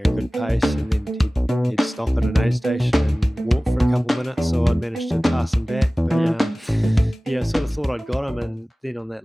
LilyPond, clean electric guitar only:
\new Staff \with { instrumentName = "Clean electric guitar" } { \time 4/4 \key b \minor \tempo 4 = 104 a16 r16 b16 r16 a16 r8 a16 r8 b16 r16 a16 r8 a16 | a16 r16 b16 r16 a16 r8 a16 r16 b16 b16 r8. d'16 r16 | gis16 r16 b16 r16 gis16 r8 gis16 r8 b16 r16 gis16 r8 a16 | a16 r16 b16 r16 d'16 r8 e'16 r16 d'16 b16 r8. d'16 r16 | }